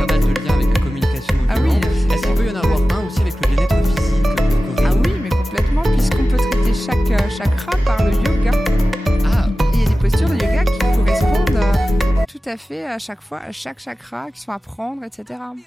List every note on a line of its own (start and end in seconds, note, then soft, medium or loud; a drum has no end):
0.09 0.30 D1 medium
0.09 0.26 F#3 medium
0.09 0.26 D4 medium
0.09 0.26 E4 medium
0.09 0.26 A4 medium
0.09 0.17 C#5 medium
0.09 finger snap medium
0.09 cross-stick medium
0.09 shaker medium
0.22 high bongo medium
0.22 shaker medium
0.36 finger snap medium
0.36 cross-stick medium
0.49 0.80 E1 medium
0.49 0.66 F#3 medium
0.49 0.66 D4 medium
0.49 0.67 E4 medium
0.49 0.67 A4 medium
0.49 0.58 B4 medium
0.49 kick medium
0.49 shaker medium
0.62 high bongo medium
0.62 shaker medium
0.75 finger snap medium
0.75 kick medium
0.75 cross-stick medium
0.75 low conga medium
0.75 shaker medium
1.02 1.11 A4 medium
1.02 kick loud
1.02 low bongo medium
1.02 shaker medium
1.16 shaker medium
1.29 1.50 E1 medium
1.29 finger snap medium
1.29 kick medium
1.29 cross-stick loud
1.29 high bongo medium
1.29 shaker medium
1.55 1.76 C#2 loud
1.55 1.74 F#3 medium
1.55 1.74 D4 medium
1.55 1.74 E4 medium
1.55 1.74 A4 medium
1.55 1.65 A4 medium
1.55 low conga medium
1.55 shaker medium
1.70 low bongo medium
1.70 shaker medium
1.82 2.14 F#1 medium
1.82 2.00 F#3 medium
1.82 2.00 A3 medium
1.82 2.00 E4 medium
1.82 2.00 G#4 loud
1.82 1.92 A4 medium
1.82 finger snap medium
1.82 kick loud
1.82 cross-stick loud
1.82 low conga medium
1.82 shaker medium
2.10 2.19 B4 medium
2.10 shaker medium
2.23 2.44 E1 medium
2.23 2.40 F#3 medium
2.23 2.40 A3 medium
2.23 2.40 E4 medium
2.23 2.41 G#4 medium
2.23 2.32 C#5 medium
2.23 finger snap medium
2.23 cross-stick medium
2.23 shaker medium
2.36 high bongo medium
2.36 shaker medium
2.63 2.94 F#1 medium
2.63 2.81 F#3 medium
2.63 2.81 A3 medium
2.63 2.81 E4 medium
2.63 2.81 G#4 medium
2.63 2.72 B4 medium
2.63 kick medium
2.63 shaker medium
2.77 high bongo medium
2.77 shaker medium
2.90 3.07 A4 medium
2.90 finger snap medium
2.90 kick medium
2.90 cross-stick medium
2.90 low conga medium
2.90 shaker medium
3.16 kick medium
3.16 low bongo medium
3.16 shaker medium
3.30 shaker medium
3.43 3.64 F#1 loud
3.43 finger snap medium
3.43 cross-stick loud
3.43 high bongo medium
3.43 shaker medium
3.58 3.66 C#5 medium
3.70 3.91 E1 medium
3.70 3.88 F#3 medium
3.70 3.88 A3 medium
3.70 3.88 E4 medium
3.70 3.88 G#4 medium
3.70 3.79 E5 medium
3.70 kick medium
3.70 low conga medium
3.70 shaker medium
3.84 low bongo medium
3.84 shaker medium
3.97 4.28 E1 loud
3.97 4.15 F#3 medium
3.97 4.15 D4 medium
3.97 4.15 E4 medium
3.97 4.15 A4 loud
3.97 4.06 C#5 medium
3.97 finger snap medium
3.97 kick loud
3.97 cross-stick medium
3.97 low conga medium
3.97 shaker medium
4.24 4.33 D5 medium
4.24 shaker medium
4.37 4.58 D1 medium
4.37 4.55 F#3 medium
4.37 4.55 D4 medium
4.37 4.55 E4 medium
4.37 4.55 A4 medium
4.37 4.46 E5 medium
4.37 finger snap medium
4.37 cross-stick medium
4.37 shaker medium
4.50 high bongo medium
4.50 shaker medium
4.77 5.09 E1 medium
4.77 4.95 F#3 medium
4.77 4.95 D4 medium
4.77 4.95 E4 medium
4.77 4.96 A4 medium
4.77 4.86 D5 medium
4.77 shaker medium
4.91 high bongo medium
4.91 shaker medium
5.04 finger snap medium
5.04 kick loud
5.04 cross-stick loud
5.04 low conga medium
5.04 shaker medium
5.31 5.40 B4 medium
5.31 kick loud
5.31 low bongo medium
5.31 shaker medium
5.45 shaker medium
5.58 5.78 E1 medium
5.58 finger snap medium
5.58 kick medium
5.58 cross-stick loud
5.58 high bongo medium
5.58 shaker medium
5.84 6.05 D1 medium
5.84 6.02 F#3 medium
5.84 6.02 D4 medium
5.84 6.03 E4 medium
5.84 5.94 A4 medium
5.84 6.03 A4 medium
5.84 low conga medium
5.84 shaker soft
5.98 low bongo medium
5.98 shaker medium
6.11 6.43 F#1 loud
6.11 6.29 F#3 medium
6.11 6.29 A3 medium
6.11 6.29 E4 medium
6.11 6.29 G#4 loud
6.11 6.20 A4 medium
6.11 finger snap medium
6.11 kick loud
6.11 cross-stick medium
6.11 low conga medium
6.11 shaker medium
6.39 6.53 B4 medium
6.39 shaker medium
6.52 6.73 E1 medium
6.52 6.69 F#3 medium
6.52 6.69 A3 medium
6.52 6.69 E4 medium
6.52 6.69 G#4 medium
6.52 6.60 C#5 medium
6.52 finger snap medium
6.52 cross-stick medium
6.52 shaker medium
6.65 high bongo medium
6.65 shaker medium
6.92 7.23 F#1 medium
6.92 7.09 F#3 medium
6.92 7.10 A3 medium
6.92 7.10 E4 medium
6.92 7.10 G#4 medium
6.92 7.01 B4 medium
6.92 kick medium
6.92 shaker medium
7.05 high bongo medium
7.05 shaker medium
7.18 7.35 A4 medium
7.18 finger snap medium
7.18 kick loud
7.18 cross-stick medium
7.18 low conga medium
7.18 shaker medium
7.45 kick loud
7.45 low bongo medium
7.45 shaker medium
7.59 shaker medium
7.72 7.93 F#1 loud
7.72 finger snap medium
7.72 cross-stick medium
7.72 high bongo medium
7.72 shaker medium
7.87 7.94 C#5 medium
7.98 8.20 E1 medium
7.98 8.17 F#3 medium
7.98 8.17 A3 medium
7.98 8.17 E4 medium
7.98 8.17 G#4 medium
7.98 8.08 E5 medium
7.98 kick loud
7.98 low conga medium
7.98 shaker medium
8.12 low bongo medium
8.12 shaker medium
8.25 8.57 E1 loud
8.25 8.43 F#3 medium
8.25 8.43 D4 medium
8.25 8.43 E4 medium
8.25 8.44 A4 loud
8.25 8.34 C#5 medium
8.25 finger snap medium
8.25 kick loud
8.25 cross-stick medium
8.25 low conga medium
8.25 shaker medium
8.52 8.67 D5 medium
8.52 low bongo medium
8.52 shaker medium
8.66 8.87 D1 medium
8.66 8.83 F#3 medium
8.66 8.83 D4 medium
8.66 8.83 E4 medium
8.66 8.83 A4 medium
8.66 8.75 E5 medium
8.66 finger snap medium
8.66 cross-stick medium
8.66 low bongo medium
8.66 shaker medium
8.79 high bongo medium
8.79 shaker medium
8.93 finger snap medium
8.93 cross-stick medium
9.06 9.47 E1 medium
9.06 9.24 F#3 medium
9.06 9.24 D4 medium
9.06 9.24 E4 medium
9.06 9.24 A4 medium
9.06 9.15 D5 medium
9.06 kick medium
9.06 shaker medium
9.20 high bongo medium
9.20 shaker medium
9.33 kick medium
9.33 high tom medium
9.33 low conga medium
9.33 shaker medium
9.47 high tom medium
9.59 9.70 E1 medium
9.59 9.68 B4 medium
9.59 mid tom medium
9.59 low bongo medium
9.59 shaker medium
9.73 9.84 D1 medium
9.73 mid tom medium
9.73 shaker medium
9.86 kick medium
9.86 mid tom medium
9.86 high bongo medium
9.86 shaker medium
10.00 10.10 E1 medium
10.00 mid tom medium
10.12 10.24 C#2 loud
10.12 10.31 F#3 medium
10.12 10.31 D4 medium
10.12 10.31 E4 medium
10.12 10.22 A4 medium
10.12 10.31 A4 medium
10.12 floor tom medium
10.12 low conga medium
10.12 shaker medium
10.27 floor tom medium
10.27 low bongo medium
10.27 shaker medium
10.40 10.71 F#1 loud
10.40 10.77 F#3 medium
10.40 10.78 A3 medium
10.40 10.78 E4 medium
10.40 10.78 G#4 loud
10.40 10.53 E5 loud
10.40 finger snap medium
10.40 kick loud
10.40 cross-stick loud
10.40 low conga medium
10.40 shaker medium
10.67 10.76 C#5 medium
10.67 shaker medium
10.80 11.11 F#1 medium
10.80 11.17 F#3 medium
10.80 11.17 A3 medium
10.80 11.18 E4 medium
10.80 11.18 G#4 medium
10.80 10.89 B4 medium
10.80 10.92 F#5 medium
10.80 finger snap medium
10.80 cross-stick medium
10.80 low bongo medium
10.80 shaker medium
10.93 high bongo medium
10.93 shaker medium
11.08 11.16 C#5 medium
11.08 11.19 E5 medium
11.20 11.41 E1 medium
11.20 11.45 F#3 medium
11.20 11.45 A3 medium
11.20 11.45 E4 medium
11.20 11.46 G#4 medium
11.20 11.33 F#5 medium
11.20 kick medium
11.20 shaker medium
11.34 11.43 A4 medium
11.34 high bongo medium
11.34 shaker medium
11.47 11.78 F#1 loud
11.47 11.85 F#3 medium
11.47 11.85 A3 medium
11.47 11.85 E4 medium
11.47 11.85 G#4 loud
11.47 finger snap medium
11.47 kick medium
11.47 cross-stick medium
11.47 low conga medium
11.47 shaker medium
11.62 11.69 B4 medium
11.74 11.83 A4 medium
11.74 11.87 F#5 medium
11.74 kick loud
11.74 low bongo medium
11.74 shaker medium
11.88 11.98 E1 medium
11.88 12.05 F#3 medium
11.88 12.05 A3 medium
11.88 12.05 E4 medium
11.88 12.05 G#4 medium
11.88 shaker medium
12.01 12.21 F#1 loud
12.01 12.10 C#5 medium
12.01 finger snap medium
12.01 cross-stick loud
12.01 high bongo medium
12.01 shaker medium
12.16 12.26 E5 medium